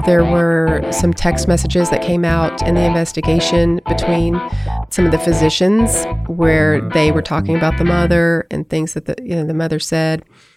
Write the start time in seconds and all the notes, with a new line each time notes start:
0.03 F3 C4 E4 A4
0.18 D2 F3 C4 E4 G4
0.51 muted clean electric guitar stroke
0.67 D2 F3 C4 E4 A4
0.82 F3 C4 E4 A4
0.99 F2
1.15 muted clean electric guitar stroke
1.31 D2 F3 C4 E4 G4
1.47 C2, muted clean electric guitar stroke
1.64 muted clean electric guitar stroke
1.78 F3 C4 E4 A4
1.96 F3 C4 E4 A4
2.10 muted clean electric guitar stroke, muted fingered electric bass stroke
2.28 D2, muted clean electric guitar stroke
2.43 F3 C4 E4 G4
2.59 F1 F3 C4 E4 A4
2.74 G1 F3 B3 E4 A4
3.06 muted clean electric guitar stroke
3.23 F1 F3 B3 E4 B4
3.37 F3 B3 E4 B4
3.56 G1
3.70 muted clean electric guitar stroke
3.86 A1 F3 B3 E4 A4
4.01 F3 B3 E4 A4
4.18 A1, muted clean electric guitar stroke
4.33 F3 B3 E4 B4
4.50 G1, muted clean electric guitar stroke
4.66 A1, muted clean electric guitar stroke
4.83 muted clean electric guitar stroke
4.97 F1 F3 B3 E4 A4
5.15 F3 B3 E4 B4
5.30 G1 F3 B3 E4 A4
5.62 muted clean electric guitar stroke
5.79 G1 F3 B3 E4 B4
5.93 F3 B3 E4 B4
6.12 A1
6.25 muted clean electric guitar stroke
6.42 G1 F3 B3 E4 A4
6.57 G2, muted clean electric guitar stroke
6.74 A2, muted clean electric guitar stroke
6.90 F3 B3 E4 B4
7.06 F2 F3 B3 E4 B4
7.22 muted clean electric guitar stroke
7.38 G2, muted clean electric guitar stroke
7.54 F3 B3 E4 A4
7.70 C2 F3 B3 E4 B4
7.85 D2 F3 C4 E4 G4